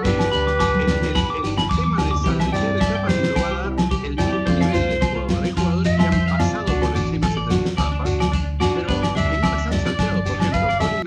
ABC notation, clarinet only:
X:1
M:4/4
L:1/8
Q:"Swing 16ths" 1/4=109
K:C
V:1 name="Clarinet"
B6 z2 | z d2 c2 z2 d- | d c2 z2 e2 d- | d z6 z |
z e2 d3 f e |]